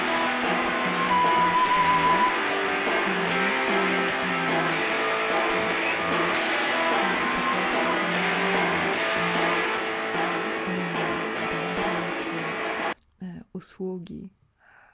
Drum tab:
CC |x-x-x-x-x-x-x-x-|x-x-x-x-x-x-x-x-|x-x-x-x-x-x-x-x-|x-x-x-x-x-x-x-x-|
HH |----------------|----------------|----------------|----------------|
SD |----o-------o---|----o-------o---|----o-------o---|----o-------o---|
BD |------o-o-o-----|o-----o-o-o-----|o-----o-o-o---o-|------o-o-o---o-|

CC |x-x-x-x-x-x-x-x-|x-x-x-x-x-x-x-x-|----------------|----------------|
HH |----------------|----------------|o-o-o-o-o-o-o-o-|o-o-o-o-o-o-----|
SD |----o-------o---|----o-------o---|----o-------o---|----o-----o-o-oo|
BD |------o-o-o-----|o-----o-o-o-----|o-----o-o-o-----|o-----o-o-o-----|